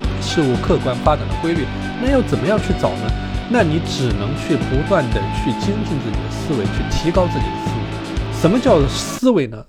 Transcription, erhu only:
0.30 G5
0.42 F#5
0.80 F#5
1.30 A5
1.43 G5
1.80 G5
2.33 E5
2.45 D5
2.59 F#5
2.85 F#5
4.10 E5
4.61 G5
4.87 A5
5.11 A5
6.16 E5
6.66 G5
6.91 A5
7.15 A5
8.41 E5
8.54 D5
8.91 D5
9.15 C#5

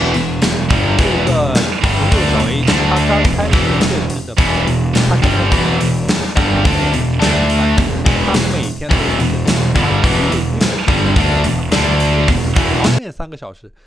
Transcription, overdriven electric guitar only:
Already playing: E2 B2 E3
0.14 E2 B2
0.42 E2 B2
0.70 G2 D3 G3
0.98 E2 B2 E3
1.27 E2 B2
1.83 G2 D3 G3
2.11 D3 A3 D4
2.39 E2 B2
2.68 D3 A3 D4
3.24 E2 B2
3.53 E2 B2 E3
3.81 E2 B2
4.38 E2 B2 E3
4.66 E2 B2
4.95 E2 B2
5.22 G2 D3 G3
5.50 E2 B2 E3
5.78 E2 B2
6.35 G2 D3 G3
6.64 D3 A3 D4
6.92 E2 B2
7.19 D3 A3 D4
7.77 E2 B2
8.05 E2 B2 E3
8.33 E2 B2
8.89 E2 B2 E3
9.18 E2 B2
9.46 E2 B2
9.75 G2 D3 G3
10.02 E2 B2 E3
10.32 E2 B2
10.87 G2 D3 G3
11.16 D3 A3 D4
11.44 E2 B2
11.72 D3 A3 D4
12.28 E2 B2
12.56 E2 B2 E3
12.84 E2 B2

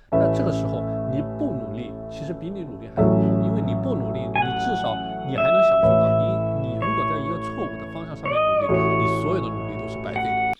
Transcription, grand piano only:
0.12 A1 A2 A3 C#4 B4 E5
2.97 A1 A2 F#3 C#4 A4 E5
5.83 A1 A2 A3 E4 B4 C#5
8.69 A1 A2 A3 E4 F#4 C#5

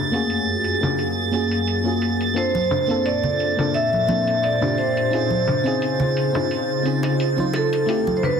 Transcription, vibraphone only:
2.38 C5
3.06 D5
3.74 E5
4.43 D5
4.78 C5
7.56 A4
8.17 C5
8.25 B4

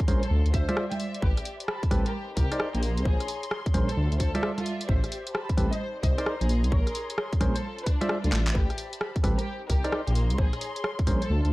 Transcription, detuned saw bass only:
0.08 A#1
0.31 D2
0.46 D2
0.54 D2
1.22 A1
1.91 A1
2.37 C2
2.74 A#1
2.97 C#2
3.05 A#1
3.74 A#1
3.97 D2
4.12 D2
4.20 D2
4.89 A1
5.57 A1
6.03 C2
6.41 A#1
6.64 C#2
6.72 A#1
7.41 A#1
8.24 D2
8.32 A1
8.55 A1
9.24 A1
9.70 C2
10.07 A#1
10.30 C#2
10.38 A#1
11.07 A#1
11.30 D2
11.45 D2

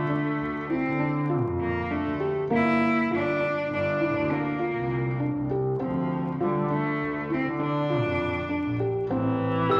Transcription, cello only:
Already playing: A3
0.70 C4
1.60 A#3
1.91 A3
2.53 E4
3.14 D4
3.73 D4
4.33 A#3
5.81 F3
6.42 G3
6.72 A3
7.33 C4
7.61 D4

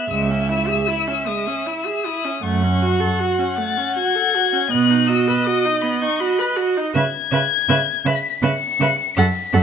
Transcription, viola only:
0.10 G#3
0.29 C#4
0.49 E4
0.68 G#4
0.88 E4
1.08 C#4
1.28 G#3
1.47 C#4
1.66 E4
1.86 G#4
2.06 E4
2.25 C#4
2.44 A3
2.63 C#4
2.82 F#4
3.00 A4
3.20 F#4
3.39 C#4
3.58 A3
3.77 C#4
3.96 F#4
4.15 A4
4.34 F#4
4.53 C#4
4.71 B3
4.90 D#4
5.09 F#4
5.28 B4
5.47 F#4
5.65 D#4
5.83 B3
6.02 D#4
6.20 F#4
6.39 B4
6.57 F#4
6.77 D#4
6.95 B4
7.33 B4
7.69 B4
8.06 B4
8.43 B4
8.81 B4
9.18 A4
9.54 A4

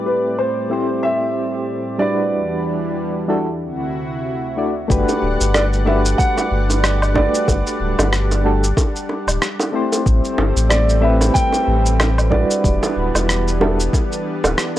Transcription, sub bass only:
4.90 G1
5.22 D1
5.41 G1
6.51 G1
7.48 G1
7.80 D1
7.99 G1
9.27 D1
10.06 A1
10.38 G1
10.56 A1
11.67 A1
12.64 E1
12.96 D1
13.14 E1
14.44 D1

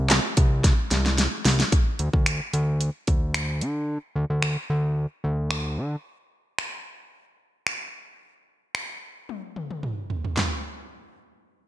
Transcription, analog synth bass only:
Already playing: C2
0.37 C2
0.91 C2
1.45 C2
2.00 D2
2.13 D2
2.53 D2
3.08 D2
3.62 D3
4.16 D2
4.30 D2
4.70 D2
5.24 D2
5.78 D3

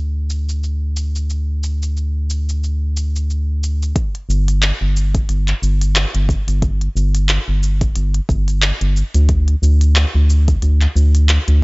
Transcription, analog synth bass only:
Already playing: D2
4.29 G1
4.81 G1
5.29 G1
5.62 G1
6.15 G1
6.48 G1
6.95 G1
7.48 G1
7.95 G1
8.29 G1
8.81 G1
9.14 D2
9.62 D2
10.15 D2
10.62 D2
10.96 D2
11.48 D2

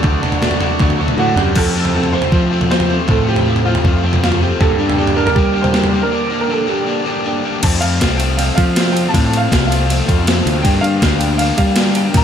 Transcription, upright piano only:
Already playing: A4 D5
1.18 F#4
1.38 G4
1.57 A4
1.94 A4
2.13 C5
2.71 C5
3.09 A4
3.28 G4
3.65 F4
4.24 F4
4.42 G4
4.60 A4
4.99 G4
5.17 A#4
5.26 A#4
5.62 C5
6.02 A#4
6.41 A#4
6.52 A4
6.69 G4
7.63 A5
7.81 F5
8.17 G5
8.37 F5
8.55 F5
8.92 G5
9.08 A5
9.37 F5
9.67 F5
10.62 G5
10.81 F5
11.18 G5
11.38 F5
11.58 F5
11.96 G5
12.17 A#5

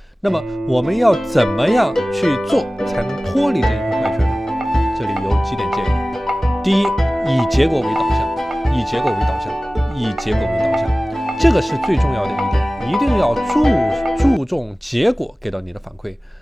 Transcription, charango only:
1.13 C5 E5
1.39 B4 D5
1.68 A4 C5
1.96 G4 B4
2.23 B4 D5
2.49 C5 E5
2.79 B4 D5
2.87 D5
2.95 D5
3.02 D5
3.10 D5
3.18 D5
3.26 D5
3.62 E4 A4 C5 E5 A5
3.91 E4 A4 E5 A5
4.05 E4 A4 A5
4.20 E4 A4 E5 A5
4.47 E4 A4 E5 A5
4.60 E4 A4 A5
4.74 E4 A4 C5 E5 A5
5.02 E4 A4 E5 A5
5.16 E4 A4 A5
5.30 B4 D5 G5 B5
5.58 B4 D5 G5 B5
5.72 B4 D5 B5
5.84 G4 B4 D5 G5 B5
6.13 B4 D5 G5 B5
6.27 B4 D5 B5
6.42 B4 D5 G5 B5
6.71 B4 D5 G5 B5
6.84 B4 D5 B5
6.98 E4 B4 E5 G5 B5
7.26 E4 E5 G5 B5
7.38 E4 E5 B5
7.53 E4 E5 G5 B5
7.82 E4 E5 G5 B5
7.96 E4 E5 B5
8.10 E4 B4 E5 G5 B5
8.37 E4 E5 G5 B5
8.51 E4 E5 B5
8.64 A4 D5 F#5
8.93 A4 D5 F#5
9.07 D5 F#5
9.21 A4 D5 F#5
9.49 A4 D5 F#5
9.62 D5 F#5
9.77 A4 D5 F#5
10.04 A4 D5 F#5
10.19 D5 F#5
10.31 E4 A4 C5 E5 A5
10.58 E4 A4 E5 A5
10.72 E4 A4 A5
10.87 E4 A4 E5 A5
11.14 E4 A4 E5 A5
11.26 E4 A4 A5
11.41 E4 A4 C5 E5 A5
11.69 E4 A4 E5 A5
11.82 E4 A4 A5
11.97 B4 D5 G5 B5
12.24 B4 D5 G5 B5
12.39 B4 D5 B5
12.53 G4 B4 D5 G5 B5
12.81 B4 D5 G5 B5
12.93 B4 D5 B5
13.09 B4 D5 G5 B5
13.36 B4 D5 G5 B5
13.49 B4 D5 B5
13.64 E4 G4 B4 E5 G5
13.90 E4 B4 E5 G5
14.07 E4 B4 G5
14.19 E4 B4 E5 G5

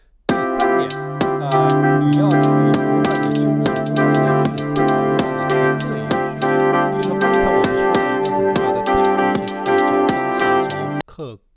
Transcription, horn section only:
0.29 C4 E4 F4 G4
0.60 C4 E4 F4 G4
1.21 C4 E4 F4 G4
1.52 C4 E4 F4 G4
1.82 C4 E4 F4 G4
2.31 C4 E4 F4 G4
2.74 C4 E4 F4 G4
3.05 C4 E4 F4 G4
3.66 C4 E4 F4 G4
3.97 C4 E4 F4 G4
4.27 C4 E4 F4 G4
4.76 C4 E4 F4 G4
5.19 C4 D4 F4 G4
5.50 C4 D4 F4 G4
6.11 C4 D4 F4 G4
6.42 C4 D4 F4 G4
6.73 C4 D4 F4 G4
7.21 C4 D4 F4 G4
7.64 C4 D4 F4 G4
7.95 C4 D4 F4 G4
8.56 C4 D4 F4 G4
8.87 C4 D4 F4 G4
9.17 C4 D4 F4 G4
9.66 C4 D4 F4 G4
10.09 C4 E4 F4 G4
10.40 C4 E4 F4 G4

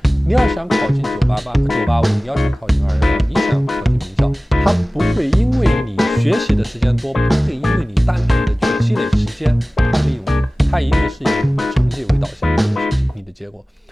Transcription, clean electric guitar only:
0.38 G#3 D#4 F4 B4
0.70 G#3 D#4 F4 B4
0.89 muted clean electric guitar stroke
1.04 G#3 D#4 F4 B4
1.22 muted clean electric guitar stroke
1.54 muted clean electric guitar stroke
1.69 G#3 D#4 F4 B4
1.87 muted clean electric guitar stroke
2.02 muted clean electric guitar stroke
2.35 G#3 D#4 F4 C#5
2.53 muted clean electric guitar stroke
3.01 G#3 D#4 F4 B4
3.35 G#3 D#4 F4 B4
3.67 G#3 D#4 F4 B4
3.86 muted clean electric guitar stroke
4.01 muted clean electric guitar stroke
4.20 muted clean electric guitar stroke
4.52 G#3 D#4 F4 B4
4.67 muted clean electric guitar stroke
4.99 G#3 D#4 F4 C#5
5.17 muted clean electric guitar stroke
5.65 A#3 D4 G#4 C5
5.98 A#3 D4 G#4 C5
6.16 muted clean electric guitar stroke
6.31 A#3 D4 G#4 C5
6.49 muted clean electric guitar stroke
6.65 muted clean electric guitar stroke
6.82 muted clean electric guitar stroke
7.15 A#3 D4 G#4 C5
7.63 A#3 D4 G#4 D5
7.80 muted clean electric guitar stroke
8.30 A#3 D4 G#4 C5
8.62 A#3 D4 G#4 C5
8.95 A#3 D4 G#4 C5
9.13 muted clean electric guitar stroke
9.26 muted clean electric guitar stroke
9.45 muted clean electric guitar stroke
9.77 A#3 D4 G#4 C5
9.92 muted clean electric guitar stroke
10.27 A#3 D4 G#4 D5
10.44 muted clean electric guitar stroke
10.91 G#3 D#4 F4 B4
11.25 G#3 D#4 F4 B4
11.58 G#3 D#4 F4 B4
11.76 muted clean electric guitar stroke
11.93 muted clean electric guitar stroke
12.09 muted clean electric guitar stroke
12.42 G#3 D#4 F4 B4
12.76 G#3 D#4 F4 B4
13.09 muted clean electric guitar stroke

